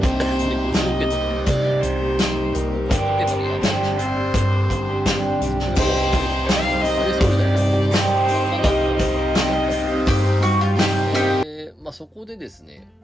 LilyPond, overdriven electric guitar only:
\new Staff \with { instrumentName = "Overdriven electric guitar" } { \time 4/4 \key c \minor \tempo 4 = 84 <c g c' ees' g'>4. <c g c' ees' g'>2~ <c g c' ees' g'>8 | <g, d g c' d' g'>4. <g, d g c' d' g'>2~ <g, d g c' d' g'>8 | <c g c' ees' g' c''>8. <c' ees' g' c''>16 <c g c' ees' g' c''>8 <c' ees' g' c''>16 <c' ees' g' c''>8 <c' ees' g' c''>8. <c g c' ees' g' c''>8 <c' ees' g' c''>16 <c' ees' g' c''>16 | <c g c' ees' g' c''>8. <c' ees' g' c''>16 <c g c' ees' g' c''>8 <c' ees' g' c''>16 <c' ees' g' c''>8 <c' ees' g' c''>8. <c g c' ees' g' c''>8 <c' ees' g' c''>16 <c' ees' g' c''>16 | }